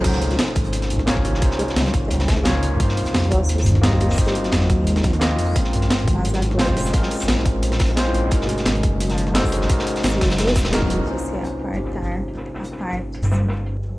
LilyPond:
<<
  \new Staff \with { instrumentName = "Tine electric piano" } { \time 4/4 \key des \major \tempo 4 = 174 <bes des' ees' f' c''>2. <bes des' ees' f' des''>4 | <bes des' ees' f' c''>2. <bes des' ees' f' des''>4 | <bes c' ees' f' c''>2. <bes c' ees' f' ees''>4 | <bes c' ees' f' c''>2. <bes c' ees' f' ees''>4 |
<aes c' des' f' bes'>2. <aes c' des' f' c''>4 | <aes c' des' f' bes'>2. <aes c' des' f' c''>4 | <aes des' ees' ges' bes'>2. <aes des' ees' ges' c''>4 | <aes des' ees' ges' bes'>2. <aes des' ees' ges' bes'>8 r8 |
<bes des' ees' f' c''>1~ | <bes des' ees' f' c''>1 | }
  \new Staff \with { instrumentName = "Detuned saw bass" } { \clef bass \time 4/4 \key des \major des,4 r8 aes,,2 aes,,8 | r4 des,8 aes,,8 des,2 | r4 f,8 ees,2 ees,8 | r4 f,8 ees,4. ees,8 f,8 |
bes,,4 r8 aes,,2 f,,8 | r4 bes,,8 aes,,8 bes,,2 | r4 aes,,8 ges,,2 ges,,8 | r4 aes,,8 ges,,4 ees,,4~ ees,,16 aes,,16 |
r1 | r1 | }
  \new DrumStaff \with { instrumentName = "Drums" } \drummode { \time 4/4 <cymc hh bd>16 sn16 hh16 <hh sn>16 <hh sn>16 hh16 <hh bd>8 hh16 <hh sn>16 hh16 sn16 <hh sn>16 bd16 <hh sn>16 sn16 | <hh bd>16 sn16 hh16 <hh sn>16 <hh sn>16 sn16 <hh bd>8 hh16 <hh sn>16 <hh bd sn>16 sn16 <hh sn>8 hh8 | <hh bd>16 sn16 hh16 <hh sn>16 <hh sn>16 hh16 <hh bd>8 hh16 <hh sn>16 hh16 sn16 <hh sn>16 bd16 <hh sn>16 sn16 | <hh bd>16 sn16 hh16 <hh sn>16 <hh sn>16 sn16 <hh bd>8 hh16 <hh sn>16 <hh bd sn>16 <hh sn>16 <hh sn>8 hh8 |
<hh bd>16 sn16 hh16 <hh sn>16 <hh sn>16 hh16 <hh bd>8 hh16 <hh sn>16 hh16 sn16 <hh sn>16 bd16 <hh sn>16 sn16 | <hh bd>16 sn16 hh16 <hh sn>16 <hh sn>16 sn16 <hh bd>8 hh16 <hh sn>16 <hh bd sn>16 sn16 <hh sn>8 hh8 | <hh bd>16 sn16 hh16 <hh sn>16 <hh sn>16 hh16 <hh bd>8 hh16 <hh sn>16 hh16 sn16 <hh sn>16 bd16 <hh sn>16 sn16 | <hh bd>16 sn16 hh16 <hh sn>16 <hh sn>16 sn16 <hh bd sn>16 <hh sn>16 <hh sn>16 <hh sn>16 <hh bd sn>16 <hh sn>16 <hh sn>16 bd16 hh8 |
hh16 sn16 hh16 sn16 hh16 hh16 hh8 hh16 sn16 hh8 hh8 hh16 sn16 | hh16 sn16 hh16 sn16 hh16 sn16 hh8 hh16 sn16 <hh sn>8 <hh sn>8 hh8 | }
>>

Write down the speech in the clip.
marido. Do contrário, os vossos filhos seriam imundos, mas agora são santos. Mas se o descrente se apartar, aparte-se.